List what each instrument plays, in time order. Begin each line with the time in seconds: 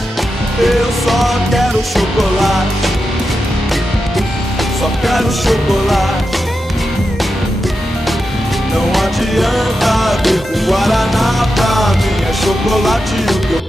0.23 picked electric bass C1, distorted electric guitar C2 G2 C3, kick, crash
0.47 crash
0.71 picked electric bass C#1, distorted electric guitar C#2 G#2 C#3, kick, crash
0.97 crash
1.21 picked electric bass F#1, distorted electric guitar F#2 C#3 F#3, kick, snare, crash
1.46 picked electric bass C1, distorted electric guitar C2 G2, crash
1.71 crash
1.95 picked electric bass C1, distorted electric guitar C2 G2 C3, kick, crash
2.20 picked electric bass G1, distorted electric guitar G2 D3 G3, kick, crash
2.45 crash
2.70 crash
2.95 picked electric bass D#1, distorted electric guitar D#2 A#2 D#3, kick, crash
3.19 picked electric bass C#1, distorted electric guitar C#2 G#2 C#3, snare, crash
3.44 crash
3.69 picked electric bass A#1, distorted electric guitar A#2 F3 A#3, lead electric guitar D#5, kick, crash
3.94 lead electric guitar F5, kick
4.07 kick
4.18 picked electric bass C1, distorted electric guitar C2 G2 C3, lead electric guitar G5, kick, crash
4.44 open hi-hat
4.69 open hi-hat
4.94 picked electric bass C#1, distorted electric guitar C#2 G#2 C#3, lead electric guitar D#5, kick
5.19 picked electric bass C1, distorted electric guitar C2 G2, snare, open hi-hat
5.44 picked electric bass C1, distorted electric guitar C2 G2 C3, lead electric guitar D#5, kick, open hi-hat
5.69 open hi-hat
5.94 picked electric bass F#1, distorted electric guitar F#2 C#3 F#3, lead electric guitar C5, kick, open hi-hat
6.20 lead electric guitar C5, kick, open hi-hat
6.45 lead electric guitar C5, open hi-hat
6.70 picked electric bass D#1, distorted electric guitar D#2 A#2 D#3, kick, open hi-hat
6.95 picked electric bass C1, distorted electric guitar C2 G2, open hi-hat
7.14 lead electric guitar A#4
7.20 picked electric bass C1, distorted electric guitar C2 G2 C3, kick, snare, open hi-hat
7.45 picked electric bass C1, distorted electric guitar C2 G2, open hi-hat
7.70 picked electric bass D#1, distorted electric guitar D#2 A#2 D#3, lead electric guitar D#5, kick, open hi-hat
7.95 lead electric guitar F5, open hi-hat
8.20 picked electric bass C1, distorted electric guitar C2 G2 C3, lead electric guitar G5, kick, open hi-hat
8.45 open hi-hat
8.70 open hi-hat
8.95 picked electric bass C#1, distorted electric guitar C#2 G#2 C#3, lead electric guitar D#5, kick, open hi-hat
9.19 picked electric bass C1, distorted electric guitar C2 G2, snare, open hi-hat
9.30 lead electric guitar D5
9.44 picked electric bass C1, distorted electric guitar C2 G2 C3, lead electric guitar D#5, kick, open hi-hat
9.70 open hi-hat
9.94 picked electric bass F#1, distorted electric guitar F#2 C#3 F#3, lead electric guitar C5, kick, open hi-hat
10.19 lead electric guitar C5, kick, open hi-hat
10.44 lead electric guitar C5, open hi-hat
10.69 picked electric bass D#1, distorted electric guitar D#2 A#2 D#3, kick, open hi-hat
10.94 picked electric bass F#1, distorted electric guitar F#2 C#3 F#3, kick, open hi-hat
11.20 snare, open hi-hat
11.43 picked electric bass G1, distorted electric guitar G2 D3 G3, kick, open hi-hat
11.58 snare
11.69 lead electric guitar D5, open hi-hat
11.93 picked electric bass G#1, distorted electric guitar G#2 D#3 G#3, lead electric guitar F5, kick, open hi-hat
12.18 picked electric bass C1, distorted electric guitar C2 G2 C3, lead electric guitar G5, kick, open hi-hat
12.44 open hi-hat
12.68 open hi-hat
12.93 picked electric bass C#1, distorted electric guitar C#2 G#2 C#3, lead electric guitar D#5, kick, open hi-hat
13.18 picked electric bass C1, distorted electric guitar C2 G2, snare, open hi-hat
13.43 picked electric bass C1, distorted electric guitar C2 G2 C3, lead electric guitar D#5, kick, open hi-hat
13.56 snare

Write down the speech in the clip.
Quero chocolate. Não adianta vir com guaraná pra mim. É chocolate o que eu